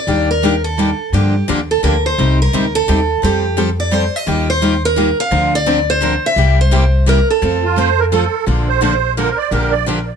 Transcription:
Already playing: steel-string acoustic guitar D5
0.07 upright bass D#2, steel-string acoustic guitar D#3 G3 A#3 D4 G4
0.31 steel-string acoustic guitar A#4
0.42 steel-string acoustic guitar D#3 G3 A#3 D4 G4
0.64 steel-string acoustic guitar A4
0.77 steel-string acoustic guitar D#3 G3 A#3 D4 G4
1.13 upright bass G2, steel-string acoustic guitar D3 F3 A#3 D4 G4
1.49 upright bass D#2, steel-string acoustic guitar D3 F3 A#3 D4 G4
1.71 steel-string acoustic guitar A4
1.83 upright bass D2, steel-string acoustic guitar D3 F3 A#3 D4 G4 A#4
2.06 steel-string acoustic guitar C5
2.18 upright bass C2, steel-string acoustic guitar C3 G3 C4 D#4 G4
2.42 steel-string acoustic guitar A#4
2.52 upright bass D2, steel-string acoustic guitar C3 G3 C4 D#4 G4
2.75 steel-string acoustic guitar A4
2.88 upright bass D#2, steel-string acoustic guitar C3 G3 C4 D#4 G4
3.23 upright bass F2, steel-string acoustic guitar F3 G3 C4 G4 A4
3.57 steel-string acoustic guitar F3 G3 C4 G4 A4
3.80 steel-string acoustic guitar D5
3.91 steel-string acoustic guitar F3 G3 C4 G4 A4 C5
4.16 steel-string acoustic guitar D#5
4.27 upright bass D#2, steel-string acoustic guitar D#3 G3 A#3 F4 G4
4.50 steel-string acoustic guitar C5
4.61 steel-string acoustic guitar D#3 G3 A#3 F4 G4
4.85 steel-string acoustic guitar A#4
4.95 steel-string acoustic guitar D#3 G3 A#3 F4 G4
5.20 steel-string acoustic guitar F5
5.31 upright bass D2, steel-string acoustic guitar D3 F3 C4 D4 A#4
5.55 steel-string acoustic guitar D5
5.67 steel-string acoustic guitar D3 F3 C4 D4 A#4
5.90 steel-string acoustic guitar C5
6.02 steel-string acoustic guitar D3 F3 C4 D4 A#4
6.26 steel-string acoustic guitar E5
6.36 upright bass C2, steel-string acoustic guitar C3 G3 A#3 E4 G4
6.61 steel-string acoustic guitar C5
6.73 steel-string acoustic guitar C3 G3 A#3 E4 G4
7.07 steel-string acoustic guitar C3 G3 A#3 E4 G4 A#4
7.30 steel-string acoustic guitar A4
7.42 upright bass F2, steel-string acoustic guitar F3 A3 C4 F4 A4
7.64 accordion F4
7.76 steel-string acoustic guitar F3 A3 C4 F4 A4, accordion C5
7.99 accordion A#4
8.12 steel-string acoustic guitar F3 A3 C4 F4 A4, accordion A4
8.47 upright bass A#1, steel-string acoustic guitar D3 F3 A#3 D4 A4
8.69 accordion C5
8.82 steel-string acoustic guitar D3 F3 A#3 D4 A4
9.17 steel-string acoustic guitar D3 F3 A#3 D4 A4, accordion A#4
9.38 accordion D5
9.51 upright bass A#1, steel-string acoustic guitar D3 F3 A#3 D4 G4, accordion A#4
9.71 accordion D5
9.87 steel-string acoustic guitar D3 F3 A#3 D4 G4

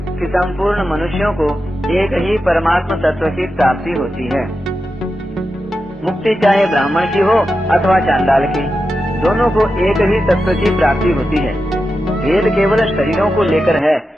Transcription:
Already playing: analog synth bass F#1, analog synth pad F#3 A3 C#4
0.07 synth arpeggio sound F#4
0.42 synth arpeggio sound F#4
0.78 synth arpeggio sound F#3
1.13 synth arpeggio sound F#3
1.49 synth arpeggio sound A4
1.84 synth arpeggio sound A4
2.19 synth arpeggio sound B3
2.90 synth arpeggio sound E4
3.25 synth arpeggio sound F#3
3.60 synth arpeggio sound F#3
3.96 synth arpeggio sound A3
4.31 synth arpeggio sound F#4
4.66 analog synth pad D#3, synth arpeggio sound F#4
5.01 synth arpeggio sound F#3
5.37 synth arpeggio sound F#3
5.72 synth arpeggio sound A4
6.07 analog synth bass F#1, synth arpeggio sound F#3
6.42 synth arpeggio sound F#3, analog synth lead G#5
6.78 synth arpeggio sound A3
7.13 synth arpeggio sound F#4
7.48 synth arpeggio sound F#4, analog synth lead E5
7.84 synth arpeggio sound F#3, analog synth lead F#5
8.19 synth arpeggio sound F#3
8.54 synth arpeggio sound A4, analog synth lead G#5
8.89 synth arpeggio sound A4, analog synth lead A5
9.25 synth arpeggio sound B3
9.60 synth arpeggio sound A3, analog synth lead B5
9.95 synth arpeggio sound E4
10.30 synth arpeggio sound F#3, analog synth lead C#6
10.65 synth arpeggio sound F#3
11.01 synth arpeggio sound A3
11.36 synth arpeggio sound F#4
11.72 synth arpeggio sound F#4
12.07 synth arpeggio sound F#3, analog synth lead E5
12.42 synth arpeggio sound F#3
12.78 synth arpeggio sound A4
13.13 synth arpeggio sound A4, analog synth lead C#5
13.48 synth arpeggio sound B3, analog synth lead D#5

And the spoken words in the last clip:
कि संपूर्ण मनुष्यों को एक ही परमात्म तत्व की प्राप्ति होती है। मुक्ति चाहे ब्राह्मण की हो अथवा चांडाल की, दोनों को एक ही तत्व की प्राप्ति होती है। भेद केवल शरीरों को लेकर है,